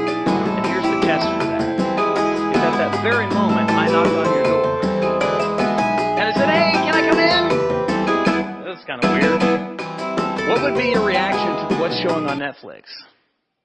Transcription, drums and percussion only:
0.07 high bongo, high conga, claves, maracas
0.26 high bongo, low bongo, high conga, maracas
0.45 high bongo, high conga, maracas
0.64 high bongo, high conga, claves, maracas
0.84 high conga, maracas
1.02 high bongo, high conga, maracas
1.21 high bongo, high conga, maracas
1.40 high bongo, high conga, low conga, claves, maracas
1.59 high bongo, high conga, low conga, maracas
1.78 high bongo, low bongo, high conga, maracas
1.97 high bongo, high conga, claves, maracas
2.17 high bongo, high conga, maracas
2.36 high conga, maracas
2.54 high bongo, high conga, claves, maracas
2.73 high bongo, high conga, maracas
2.92 high bongo, high conga, maracas
3.11 high bongo, high conga, claves, maracas
3.30 high bongo, low bongo, high conga, maracas
3.49 high bongo, high conga, maracas
3.68 high bongo, high conga, claves, maracas
3.87 high conga, maracas
4.05 high bongo, high conga, maracas
4.25 high bongo, high conga, maracas
4.44 high bongo, high conga, low conga, claves, maracas
4.64 high bongo, high conga, low conga
4.83 high bongo, low bongo, high conga, maracas
5.01 high bongo, high conga, claves, maracas
5.20 high bongo, high conga, maracas
5.40 high conga, maracas
5.59 high bongo, high conga, claves, maracas
5.78 high bongo, high conga, maracas
5.97 high bongo, high conga, maracas
6.17 high bongo, high conga, claves
6.36 high bongo, low bongo, high conga, maracas
6.54 high bongo, high conga, maracas
6.74 high bongo, high conga, claves, maracas
6.93 high conga, maracas
7.12 high bongo, high conga, maracas
7.31 high bongo, high conga, maracas
7.50 high bongo, high conga, low conga, claves, maracas
7.69 high bongo, high conga, low conga
7.88 high bongo, low bongo, high conga, maracas
8.07 high bongo, claves, maracas
8.25 low bongo, high conga, claves, maracas
9.02 low bongo, high conga, claves, maracas
9.21 low bongo, high conga, claves, maracas
9.40 low bongo, high conga, claves, maracas
9.79 high bongo, high conga, claves, maracas
9.98 high conga, maracas
10.17 high bongo, high conga, maracas
10.36 high bongo, high conga, maracas
10.56 high bongo, high conga, low conga, claves, maracas
10.75 high bongo, high conga, low conga
10.94 high bongo, low bongo, high conga, maracas
11.13 high bongo, high conga, claves, maracas
11.31 high bongo, high conga, maracas
11.51 high conga
11.70 high bongo, high conga, claves, maracas
11.89 high bongo, high conga, maracas
12.08 high bongo, high conga, maracas
12.27 high bongo, high conga, claves, maracas

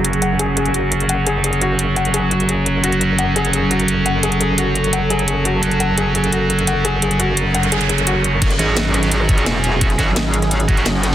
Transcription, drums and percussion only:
0.05 closed hi-hat
0.13 closed hi-hat
0.22 closed hi-hat
0.39 closed hi-hat
0.57 closed hi-hat
0.66 closed hi-hat
0.74 closed hi-hat
0.92 closed hi-hat
1.00 closed hi-hat
1.09 closed hi-hat
1.27 closed hi-hat
1.44 closed hi-hat
1.53 closed hi-hat
1.61 closed hi-hat
1.79 closed hi-hat
1.96 closed hi-hat
2.05 closed hi-hat
2.14 closed hi-hat
2.31 closed hi-hat
2.40 closed hi-hat
2.49 closed hi-hat
2.66 closed hi-hat
2.84 closed hi-hat
2.92 closed hi-hat
3.01 closed hi-hat
3.18 closed hi-hat
3.36 closed hi-hat
3.45 closed hi-hat
3.53 closed hi-hat
3.71 closed hi-hat
3.80 closed hi-hat
3.88 closed hi-hat
4.06 closed hi-hat
4.23 closed hi-hat
4.32 closed hi-hat
4.41 closed hi-hat
4.58 closed hi-hat
4.75 closed hi-hat
4.84 closed hi-hat
4.93 closed hi-hat
5.10 closed hi-hat
5.19 closed hi-hat
5.28 closed hi-hat
5.45 closed hi-hat
5.63 closed hi-hat
5.71 closed hi-hat
5.80 closed hi-hat
5.98 closed hi-hat
6.15 closed hi-hat
6.24 closed hi-hat
6.32 closed hi-hat
6.50 closed hi-hat
6.59 closed hi-hat
6.67 closed hi-hat
6.85 closed hi-hat
7.02 closed hi-hat
7.11 closed hi-hat
7.20 closed hi-hat
7.37 closed hi-hat
7.54 closed hi-hat
7.63 closed hi-hat
7.72 closed hi-hat
7.81 closed hi-hat
7.89 closed hi-hat
7.98 closed hi-hat
8.07 closed hi-hat
8.24 closed hi-hat
8.42 kick, closed hi-hat, crash, ride
8.50 snare, closed hi-hat
8.59 closed hi-hat, ride
8.76 snare, closed hi-hat, ride
8.85 snare
8.94 cross-stick, closed hi-hat, ride
9.03 snare, closed hi-hat
9.11 closed hi-hat, ride
9.20 cross-stick
9.29 kick, closed hi-hat, ride
9.38 closed hi-hat
9.46 snare, closed hi-hat, ride
9.55 snare
9.64 closed hi-hat, ride
9.81 kick, closed hi-hat, ride
9.90 snare, closed hi-hat
9.99 kick, snare, closed hi-hat, ride
10.16 snare, closed hi-hat
10.25 snare
10.33 closed hi-hat, ride
10.42 cross-stick, snare, closed hi-hat
10.51 closed hi-hat, ride
10.60 closed hi-hat
10.68 kick, closed hi-hat, ride
10.77 snare, closed hi-hat
10.85 snare, closed hi-hat, ride
10.94 snare
11.03 cross-stick, snare, closed hi-hat, ride

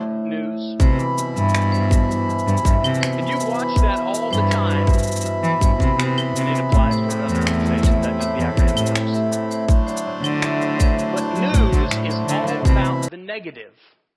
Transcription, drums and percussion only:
0.80 kick, cabasa
0.99 cabasa
1.18 cabasa
1.37 cabasa
1.49 cabasa
1.55 finger snap, cabasa
1.61 cabasa
1.74 cabasa
1.91 kick, cabasa
2.11 cabasa
2.30 cabasa
2.39 cabasa
2.48 cabasa
2.57 cabasa
2.65 kick, cabasa
2.84 cabasa, claves
2.94 cabasa
3.03 finger snap, cabasa
3.13 cabasa
3.22 cabasa
3.27 cabasa
3.31 cabasa
3.36 cabasa
3.40 cabasa
3.50 cabasa
3.54 cabasa
3.59 cabasa
3.76 kick, cabasa
3.96 cabasa
4.14 cabasa
4.33 cabasa, claves
4.51 finger snap, cabasa
4.70 cabasa
4.87 kick, cabasa
4.93 cabasa
4.98 cabasa
5.03 cabasa
5.07 cabasa
5.12 cabasa
5.16 cabasa
5.21 cabasa
5.26 cabasa
5.44 cabasa
5.61 kick, cabasa
5.80 kick, cabasa
6.00 finger snap, cabasa
6.18 cabasa, claves
6.36 cabasa
6.55 cabasa
6.72 kick, cabasa
6.92 cabasa
7.10 cabasa
7.29 cabasa
7.35 cabasa
7.41 cabasa
7.47 finger snap, cabasa
7.53 cabasa
7.59 cabasa
7.66 cabasa
7.78 cabasa
7.83 kick, cabasa
8.03 cabasa
8.22 cabasa
8.40 cabasa
8.57 kick, cabasa
8.68 cabasa
8.77 cabasa, claves
8.86 cabasa
8.95 finger snap, cabasa
9.14 cabasa
9.33 cabasa
9.51 cabasa
9.68 kick, cabasa
9.88 cabasa
9.97 cabasa
10.24 cabasa, claves
10.42 finger snap, cabasa
10.61 cabasa
10.80 kick, cabasa
10.99 cabasa
11.17 cabasa
11.35 cabasa
11.54 kick, cabasa
11.73 kick, cabasa
11.91 finger snap, cabasa
12.10 cabasa
12.29 cabasa
12.47 cabasa
12.65 kick, cabasa
12.85 cabasa
13.03 cabasa

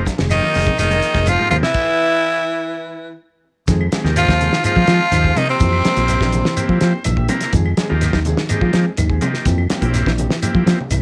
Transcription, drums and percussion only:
0.06 kick, snare, closed hi-hat, high conga, shekere
0.18 snare, closed hi-hat, low conga
0.30 closed hi-hat, high conga, claves, shekere
0.43 high conga
0.54 open hi-hat, low conga, shekere
0.67 kick, closed hi-hat, high conga
0.78 snare, closed hi-hat, claves, shekere
0.91 closed hi-hat, high conga
1.02 closed hi-hat, shekere
1.14 kick, snare, closed hi-hat
1.26 closed hi-hat, high conga, claves, shekere
1.51 closed hi-hat, high conga, low conga, claves, shekere
1.63 snare
1.74 kick, crash
3.68 kick, snare, closed hi-hat, high conga, shekere
3.81 claves
3.92 snare, closed hi-hat, high conga, shekere
4.05 snare, low conga
4.16 closed hi-hat, high conga, claves, shekere
4.28 kick, snare, high conga
4.41 closed hi-hat, low conga, shekere
4.53 snare
4.64 closed hi-hat, high conga, claves, shekere
4.76 kick, high conga
4.87 snare, closed hi-hat, shekere
5.12 snare, closed hi-hat, high conga, claves, shekere
5.25 kick
5.36 closed hi-hat, high conga, low conga, claves, shekere
5.60 kick, closed hi-hat, high conga, shekere
5.73 claves
5.84 snare, closed hi-hat, high conga, shekere
5.97 closed hi-hat
6.08 closed hi-hat, high conga, claves, shekere
6.21 kick, snare, high conga
6.33 closed hi-hat, low conga, shekere
6.45 snare
6.56 closed hi-hat, high conga, claves, shekere
6.69 kick
6.81 snare, closed hi-hat, shekere
7.04 closed hi-hat, high conga, claves, shekere
7.17 kick
7.29 closed hi-hat, high conga, low conga, claves, shekere
7.41 snare, closed hi-hat
7.53 kick, closed hi-hat, shekere
7.66 claves
7.77 snare, closed hi-hat, high conga, shekere
8.01 snare, closed hi-hat, high conga, claves, shekere
8.13 kick, snare, high conga
8.25 closed hi-hat, low conga, shekere
8.37 snare, high conga
8.49 closed hi-hat, high conga, claves, shekere
8.61 kick, high conga
8.73 snare, closed hi-hat, shekere
8.97 closed hi-hat, high conga, claves, shekere
9.10 kick
9.21 closed hi-hat, high conga, low conga, claves, shekere
9.34 snare
9.45 kick, snare, closed hi-hat, shekere
9.58 claves
9.70 snare, closed hi-hat, high conga, shekere
9.82 kick, closed hi-hat
9.94 snare, closed hi-hat, high conga, claves, shekere
10.06 kick, snare, high conga
10.18 closed hi-hat, low conga, shekere
10.30 snare
10.42 closed hi-hat, high conga, claves, shekere
10.55 kick, high conga
10.67 snare, closed hi-hat, high conga, shekere
10.81 low conga
10.91 closed hi-hat, low conga, claves, shekere

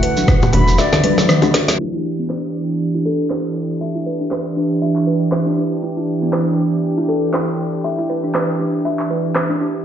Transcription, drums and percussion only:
0.03 open hi-hat
0.17 muted conga, high conga, shekere
0.28 kick, cross-stick, low bongo, shekere
0.42 mid tom, high bongo, muted conga, shekere
0.53 open hi-hat, high bongo, low bongo, high conga, low conga
0.68 muted conga, shekere
0.78 snare, shekere
0.92 snare, high bongo, muted conga, low conga, shekere
1.04 open hi-hat, high tom, high conga
1.18 snare, high conga, shekere
1.29 cross-stick, mid tom, muted conga, shekere
1.42 high bongo, low bongo, high conga, shekere
1.54 snare, open hi-hat, muted conga
1.68 snare, open hi-hat, high conga, shekere
2.30 cross-stick, clap
3.31 cross-stick, clap
4.31 cross-stick, clap
4.96 clap
5.32 cross-stick, clap
6.33 cross-stick, clap
7.34 cross-stick, clap
8.35 cross-stick, clap
8.99 clap
9.36 cross-stick, clap

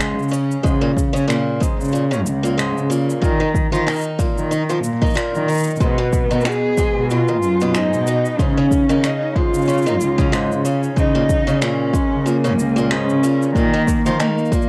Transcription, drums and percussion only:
0.01 finger snap, cabasa
0.19 cabasa
0.22 cabasa
0.29 cabasa
0.34 cabasa
0.52 cabasa
0.64 kick, cabasa
0.97 kick, cabasa
1.16 cabasa
1.30 finger snap, cabasa
1.61 kick, cabasa
1.80 cabasa
1.84 cabasa
1.91 cabasa
1.95 cabasa
2.13 cabasa
2.26 cabasa
2.45 cabasa
2.59 finger snap, cabasa
2.78 cabasa
2.92 cabasa
3.10 cabasa
3.22 kick, cabasa
3.55 kick, cabasa
3.75 cabasa
3.88 finger snap, cabasa
3.91 cabasa
3.93 cabasa
3.96 cabasa
3.98 cabasa
4.01 cabasa
4.04 cabasa
4.19 kick, cabasa
4.38 cabasa
4.52 cabasa
4.70 cabasa
4.84 cabasa
5.02 kick, cabasa
5.06 cabasa
5.10 cabasa
5.14 finger snap, cabasa
5.17 cabasa
5.35 cabasa
5.49 cabasa
5.52 cabasa
5.54 cabasa
5.58 cabasa
5.60 cabasa
5.64 cabasa
5.67 cabasa
5.70 cabasa
5.76 cabasa
5.81 kick, cabasa
6.13 kick, cabasa
6.31 cabasa
6.41 cabasa
6.45 finger snap, cabasa
6.51 cabasa
6.78 kick, cabasa
7.10 cabasa
7.28 cabasa
7.42 cabasa
7.60 cabasa
7.74 finger snap, cabasa
7.93 cabasa
8.07 cabasa
8.25 cabasa
8.39 kick, cabasa
8.71 kick, cabasa
8.90 cabasa
9.04 finger snap, cabasa
9.36 kick
9.54 cabasa
9.58 cabasa
9.62 cabasa
9.65 cabasa
9.69 cabasa
9.73 cabasa
9.78 cabasa
9.82 cabasa
9.87 cabasa
10.01 cabasa
10.18 kick, cabasa
10.33 finger snap, cabasa
10.52 cabasa
10.65 cabasa
10.83 cabasa
10.97 kick, cabasa
11.29 kick, cabasa
11.48 cabasa
11.62 finger snap, cabasa
11.94 kick, cabasa
12.27 cabasa
12.45 cabasa
12.59 cabasa
12.78 cabasa
12.91 finger snap
13.10 cabasa
13.24 cabasa
13.42 cabasa
13.55 kick, cabasa
13.87 kick, cabasa
14.06 cabasa
14.20 finger snap, cabasa
14.38 cabasa
14.45 cabasa
14.52 kick, cabasa
14.62 cabasa

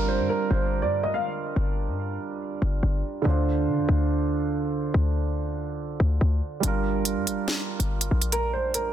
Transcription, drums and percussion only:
6.63 closed hi-hat
7.05 closed hi-hat
7.27 closed hi-hat
7.48 snare
7.80 closed hi-hat
8.01 closed hi-hat
8.22 closed hi-hat
8.32 closed hi-hat
8.74 closed hi-hat

